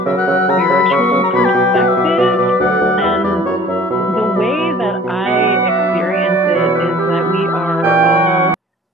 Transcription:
0.06 bassoon C#3, french horn F#3, clarinet A#4, oboe E5, flute E6
0.18 oboe F#5
0.27 bassoon C#3, french horn F#3, clarinet A#4, flute E6
0.48 bassoon C#3, french horn F#3, clarinet A#4, oboe A#5, flute E6
0.60 oboe B5
0.70 bassoon C#3, french horn F#3, clarinet A#4, flute E6
0.91 bassoon C#3, french horn F#3, clarinet A#4, oboe C#6, flute E6
1.11 bassoon C#3, french horn F#3, clarinet A#4, flute E6
1.24 oboe A#5
1.33 bassoon B2, french horn F#3, clarinet B4, oboe B5, flute D6
1.44 oboe G5
1.54 bassoon B2, french horn F#3, clarinet B4, flute D6
1.75 bassoon B2, french horn F#3, clarinet B4, oboe F#5, flute D6
1.88 oboe E5
1.96 bassoon B2, french horn F#3, clarinet B4, flute D6
2.17 bassoon B2, french horn F#3, clarinet B4, oboe D5, flute D6
2.38 bassoon B2, french horn F#3, clarinet B4, flute D6
2.59 bassoon D2, french horn F#3, clarinet A4, oboe F#5, flute D6
2.80 bassoon D2, french horn F#3, clarinet A4, flute D6
3.02 bassoon E2, french horn G3, clarinet E4, oboe E5, flute B5
3.23 bassoon E2, french horn G3, clarinet E4, oboe D5, flute B5
3.45 bassoon F#2, french horn F#3, clarinet E4, oboe C#5, flute A#5
3.67 bassoon F#2, french horn F#3, clarinet E4, oboe E5, flute A#5
3.90 bassoon B2, french horn F#3, clarinet F#4, oboe E5, flute B5
4.13 bassoon B2, french horn F#3, clarinet F#4, flute B5
4.34 bassoon B2, french horn F#3, clarinet F#4, oboe D5, flute B5
4.58 bassoon B2, french horn F#3, clarinet F#4, flute B5
4.80 bassoon B2, french horn F#3, clarinet F#4, flute B5
5.03 bassoon B2, french horn F#3, clarinet F#4, flute B5
5.24 bassoon B2, french horn F#3, oboe B3, clarinet F#5, flute D6
5.36 oboe D4
5.48 oboe F#4
5.58 oboe B4
5.68 oboe F#4, clarinet E5
5.79 oboe D4
5.89 oboe B3
6.01 oboe D4
6.11 oboe F#4, clarinet D5
6.23 oboe B4
6.33 oboe F#4
6.44 oboe D4
6.53 bassoon B2, french horn E3, oboe B3, clarinet C#5, flute E6
6.67 oboe E4
6.75 oboe G4, clarinet B4
6.89 oboe B4
6.97 clarinet G4, oboe G4
7.10 oboe E4
7.20 oboe B3
7.31 oboe E4
7.41 oboe G4
7.53 oboe B4
7.63 oboe G4
7.74 oboe E4
7.83 bassoon A#2, oboe A#3, clarinet G5, flute C#6
7.95 oboe C#4
8.05 oboe E4
8.17 oboe F#4
8.26 oboe E4, clarinet F#5
8.38 oboe C#4
8.49 oboe A#3

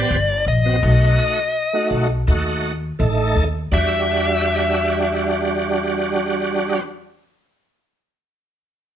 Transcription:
Already playing: tonewheel organ B3 C4 G4, lead electric guitar D5
0.11 upright bass G1
0.46 upright bass A#1, lead electric guitar D#5
0.65 tonewheel organ B3 C4 F#4
0.82 upright bass B1, tonewheel organ A3 D#4 F#4
1.73 tonewheel organ A3 D#4 F#4
1.91 upright bass B1
2.27 upright bass D#2, tonewheel organ A3 D#4 F#4
2.99 upright bass A1, tonewheel organ A3 D#4 A4
3.36 upright bass D#2
3.72 upright bass E2, tonewheel organ G3 D4 F#4, lead electric guitar E5

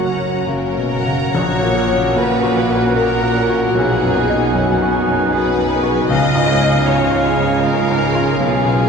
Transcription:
Already playing: double bass section F#1, cello section F#2, grand piano F#2 F#4 A#4 C#5, clarinet F#4, violin section F#5
0.06 viola section C#4 F#4, violin section F#5 A#5
0.20 grand piano C#5
0.48 double bass section F#1, cello section F#2, grand piano C#3, violin section A#4
0.77 grand piano B2
0.91 viola section C#4 F#4, violin section F#5 A#5
1.06 grand piano C#3
1.34 double bass section A#1, grand piano A#1, cello section A#2, viola section A#3 F#4, french horn section A#3 F#4, clarinet C#4, violin section C#5 A#5, flute F#5, oboe F#5
1.62 grand piano A#2
1.74 viola section C#4 A#4, violin section F#5
1.88 grand piano C#5
2.15 grand piano A#2, viola section A#3 F#4, violin section B4 A#5
2.43 grand piano F#4
2.55 viola section C#4 A#4, violin section F#5
2.69 grand piano A#2
2.96 viola section A#3 F#4, violin section A#4 A#5, grand piano A#4
3.23 grand piano A#2
3.35 viola section C#4 A#4, violin section F#5
3.49 grand piano F#4
3.67 violin section A#4
3.74 double bass section B1, grand piano B1, cello section B2, viola section B3 F#4, french horn section B3, clarinet D#4, violin section G#4 F#5, flute G#5
4.03 grand piano F#2
4.15 viola section D#4 G#4, violin section G#5
4.30 grand piano D#5
4.54 grand piano F#2, viola section B3 F#4, violin section F#5
4.82 grand piano F#4
4.93 viola section D#4 G#4, violin section G#5
5.07 grand piano F#2
5.32 viola section B3 F#4, grand piano G#4, violin section B4 F#5
5.58 grand piano F#2
5.70 viola section D#4 G#4, violin section G#5
5.83 grand piano F#4
6.09 grand piano C#2, double bass section C#2, cello section C#3, timpani C#3, viola section G#3 F4, clarinet C#4, french horn section C#4 F4, violin section D#5 F5, oboe F5
6.36 grand piano G#2
6.48 viola section C#4 G#4, violin section G#5
6.62 grand piano C#5
6.87 grand piano G#2, viola section G#3 F4, violin section C#5 F5
7.11 grand piano F4
7.25 viola section C#4 G#4, violin section G#5
7.37 grand piano G#2
7.62 viola section G#3 F4, grand piano G#4, violin section A#4 F5
7.90 grand piano G#2
8.01 viola section C#4 G#4, violin section G#5
8.15 grand piano F4
8.40 grand piano B1, double bass section B1, cello section B2, viola section B3 F4, violin section G#4 F5, flute G#5
8.65 grand piano B2
8.79 viola section C#4 G#4, violin section G#5

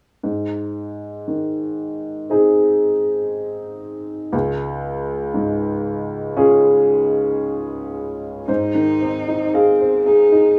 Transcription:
0.23 upright piano G#2
1.28 upright piano D#3
2.30 upright piano C4 D#4 G#4
4.32 upright piano C#2
5.34 upright piano G#2
6.37 upright piano C#4 F4 G#4
8.48 upright piano G#2 C5, cello D#4
8.75 upright piano D#3
9.01 upright piano C4
9.28 upright piano D#4
9.54 cello C4, upright piano G#4 F5
9.81 upright piano C5
10.06 cello D#4, upright piano G#4
10.32 upright piano D#4

